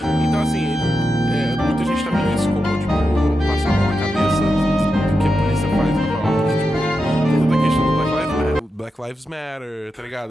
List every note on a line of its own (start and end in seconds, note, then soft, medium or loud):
0.01 0.77 D#2 medium
0.01 0.78 D#2 medium
0.01 0.03 D#3 medium
0.01 0.78 D#3 medium
0.01 0.77 A#3 medium
0.01 0.78 C4 medium
0.01 1.55 G5 medium
0.05 0.78 G4 medium
0.79 1.56 A#1 medium
0.79 1.56 A#2 medium
0.79 1.55 D#3 medium
0.79 1.55 A#3 medium
0.79 1.56 C4 medium
0.79 1.57 G4 medium
1.59 1.82 D#2 medium
1.59 1.82 D#3 medium
1.59 1.81 A#3 soft
1.59 1.81 C4 soft
1.59 1.71 D4 medium
1.59 1.82 G4 medium
1.59 1.71 D5 medium
1.87 2.11 C4 medium
1.87 2.13 C5 medium
2.10 2.86 G1 medium
2.10 2.86 G2 medium
2.10 2.85 F3 medium
2.10 2.86 A#3 medium
2.10 2.36 A#3 medium
2.10 2.87 D4 medium
2.10 2.87 G4 medium
2.10 2.37 A#4 medium
2.38 2.50 D4 soft
2.38 2.49 D5 medium
2.64 2.76 F4 medium
2.64 2.75 F5 medium
2.87 3.63 D2 medium
2.87 3.62 D3 medium
2.87 3.62 F3 medium
2.87 3.62 A#3 medium
2.87 3.63 D4 medium
2.87 3.01 D#4 medium
2.87 3.00 D#5 medium
2.91 3.64 G4 medium
3.15 3.27 D4 medium
3.15 3.28 D5 medium
3.40 3.65 G4 medium
3.40 3.65 G5 medium
3.65 3.88 G1 medium
3.65 3.89 G1 medium
3.65 3.89 G2 medium
3.65 3.89 F3 medium
3.65 3.88 A#3 soft
3.65 3.89 D4 medium
3.65 3.92 F4 medium
3.65 3.89 G4 medium
3.65 3.90 F5 medium
3.91 4.16 G4 medium
3.91 4.16 G5 medium
4.16 4.91 G1 medium
4.16 4.91 G2 medium
4.16 4.90 D#3 medium
4.16 4.91 C4 medium
4.16 4.41 D#4 medium
4.16 4.91 D#4 medium
4.16 4.39 D#5 medium
4.21 4.92 G4 medium
4.41 4.92 D#4 medium
4.41 4.89 D#5 medium
4.92 5.67 G1 medium
4.92 5.67 G2 medium
4.92 5.66 D#3 medium
4.92 5.67 C4 medium
4.92 5.07 C4 medium
4.92 5.68 D4 medium
4.92 5.05 C5 medium
4.96 5.68 G4 medium
5.19 5.93 A#3 medium
5.19 5.99 A#4 medium
5.71 5.93 G1 medium
5.71 5.94 G2 medium
5.71 5.93 D#3 medium
5.71 5.94 C4 medium
5.71 5.93 D4 medium
5.71 5.94 G4 medium
5.96 6.08 C4 medium
5.96 6.10 C5 medium
6.09 6.15 A#3 soft
6.09 6.16 A#4 medium
6.21 6.96 A1 medium
6.21 6.96 A2 medium
6.21 6.95 D#3 medium
6.21 6.96 A3 medium
6.21 6.47 A3 medium
6.21 6.97 C4 medium
6.21 6.47 A4 medium
6.25 6.97 G4 medium
6.48 6.72 G4 medium
6.48 6.72 G5 medium
6.73 6.99 F4 medium
6.73 6.98 F5 medium
6.99 7.73 D#1 medium
6.99 7.73 D#2 medium
6.99 7.74 D#2 medium
6.99 7.73 D#3 medium
6.99 7.73 A3 medium
6.99 7.74 C4 medium
6.99 7.24 D#4 medium
6.99 7.23 D#5 medium
7.03 7.75 G4 medium
7.24 7.38 D4 medium
7.24 7.36 D5 medium
7.51 7.99 C4 medium
7.51 8.04 C5 medium
7.76 7.98 A1 medium
7.76 7.99 A1 medium
7.76 7.99 A2 medium
7.76 7.99 D#3 medium
7.76 7.99 A3 medium
7.76 7.99 C4 medium
7.76 7.99 G4 medium
8.02 8.26 D#4 medium
8.02 8.28 D#5 medium
8.28 8.59 D2 medium
8.28 8.29 D3 medium
8.28 8.59 D3 medium
8.28 8.59 A3 medium
8.28 8.59 C4 medium
8.28 8.41 D4 soft
8.28 8.40 D5 medium
8.32 8.59 F#4 medium
8.55 8.59 C4 medium
8.55 8.59 C5 medium